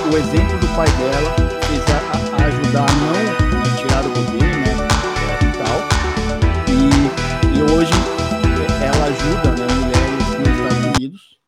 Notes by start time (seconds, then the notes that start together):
Already playing: E3 B3 E4 G4 B4 E5 G5 E6
0.11 E1 B4, open hi-hat
0.24 E5, closed hi-hat, high conga
0.36 E2 E3 B3 E4 G4 B4, kick, closed hi-hat
0.49 G4, closed hi-hat
0.62 E1 B4, kick, open hi-hat, high conga
0.74 E5, closed hi-hat
0.87 E2 E4, kick, clap, closed hi-hat
1.00 G4, closed hi-hat
1.12 E1 E3 B3 E4 G4 B4, open hi-hat
1.25 E5, closed hi-hat
1.38 E2 E4, kick, closed hi-hat
1.50 G4, closed hi-hat
1.63 E1 B4, clap, open hi-hat
1.75 E5, closed hi-hat
1.88 E2 E3 B3 E4 G4 B4, kick, clap, closed hi-hat
2.01 G4, closed hi-hat
2.13 E1 B4, open hi-hat, high conga
2.26 E5, closed hi-hat
2.38 B1 B2 B3 D#4 F#4 B4 D#5 F#5 D#6, kick, closed hi-hat
2.51 F#4, closed hi-hat
2.64 B2 B4, open hi-hat, high conga
2.76 D#5, closed hi-hat
2.89 B1 D#4, kick, clap, closed hi-hat
3.01 F#4, closed hi-hat
3.14 B2 B3 D#4 F#4 B4, open hi-hat
3.27 D#5, closed hi-hat
3.39 B1 D#4, kick, closed hi-hat
3.52 F#4, closed hi-hat, high conga
3.65 B2 B4, open hi-hat
3.77 D#5, closed hi-hat
3.90 B1 D#4, kick, clap, closed hi-hat
4.03 F#4, closed hi-hat
4.15 B2 B4, open hi-hat
4.28 D#5, closed hi-hat, high conga
4.40 D2 D3 A3 D4 F#4 A4 D5 D6, kick, closed hi-hat
4.53 F#4, closed hi-hat
4.65 D1 A4, kick, open hi-hat, high conga
4.78 D5, closed hi-hat
4.91 D2 D4, kick, clap, closed hi-hat
5.03 F#4, closed hi-hat
5.15 D1 D3 A3 D4 F#4 A4, open hi-hat
5.29 D5, closed hi-hat
5.41 D2 D4, kick, closed hi-hat
5.54 F#4, closed hi-hat
5.66 D1 A4, clap, open hi-hat
5.79 D5, closed hi-hat
5.91 D2 D3 A3 D4 F#4 A4, kick, clap, closed hi-hat
6.04 F#4, closed hi-hat
6.17 D1 A4, open hi-hat, high conga
6.29 D5, closed hi-hat
6.41 E2 E3 B3 E4 G4 B4 E5 G5 E6, kick, closed hi-hat
6.55 G4, closed hi-hat
6.67 E1 B4, open hi-hat, high conga
6.80 E5, closed hi-hat
6.92 E2 E4, kick, clap, closed hi-hat
7.05 G4, closed hi-hat
7.17 E1 E3 B3 E4 G4 B4, open hi-hat
7.30 E5, closed hi-hat
7.43 E2 E4, kick, closed hi-hat
7.55 G4, closed hi-hat, high conga
7.68 E1 B4, open hi-hat
7.81 E5, closed hi-hat
7.93 E2 E4, kick, clap, closed hi-hat
8.06 G4, closed hi-hat
8.18 E1 B4, open hi-hat
8.31 E5, closed hi-hat, high conga
8.43 E2 E3 B3 E4 G4 B4, kick, closed hi-hat
8.56 G4, closed hi-hat
8.69 E1 B4, kick, open hi-hat, high conga
8.81 E5, closed hi-hat
8.94 E2 E4, kick, clap, closed hi-hat
9.07 G4, closed hi-hat
9.18 E1 E3 B3 E4 G4 B4, open hi-hat
9.32 E5, closed hi-hat
9.44 E2 E4, kick, closed hi-hat
9.57 G4, closed hi-hat
9.70 E1 B4, clap, open hi-hat
9.82 E5, closed hi-hat
9.94 E2 E3 B3 E4 G4 B4, kick, clap, closed hi-hat
10.07 G4, closed hi-hat
10.20 E1 B4, open hi-hat, high conga
10.33 E5, closed hi-hat
10.45 B1 B2 B3 D#4 F#4 B4 D#5 F#5 D#6, kick, closed hi-hat
10.58 F#4, closed hi-hat
10.70 B2 B4, open hi-hat, high conga
10.83 D#5, closed hi-hat